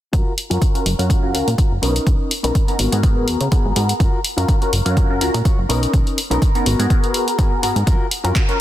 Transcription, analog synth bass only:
0.13 F#2
0.51 F#2
0.86 F#1
0.99 F#2
1.34 C#2
1.47 A#2
1.71 F#1
1.82 B1
2.07 B1
2.44 B1
2.79 G#1
2.92 G#2
3.28 D#2
3.41 C#3
3.65 G#1
3.76 G#2
4.00 F#2
4.37 F#2
4.73 F#1
4.86 F#2
5.21 C#2
5.34 A#2
5.58 F#1
5.69 B1
5.94 B1
6.31 B1
6.66 G#1
6.79 G#2
7.63 G#2
7.76 G#2
7.87 F#2
8.24 F#2

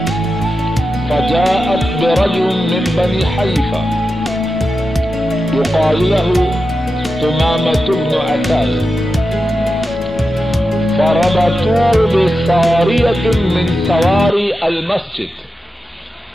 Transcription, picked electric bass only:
0.07 G#1
0.42 A1
0.77 B1
1.81 F#1
2.86 A1
3.21 G#1
3.56 A1
4.61 B1
4.96 A1
5.66 G#1
6.00 A1
6.35 B1
7.40 F#1
7.74 B1
8.45 A1
8.80 G#1
9.14 A1
10.19 B1
10.53 A1
11.24 G#1
11.59 F#1
11.94 E1
12.98 B1
13.33 E1
14.03 E1

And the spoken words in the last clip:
فجاءت برجل من بني حنيفة يقال له ثمامة بن عثال. فربطوه بسارية من سواري المسجد.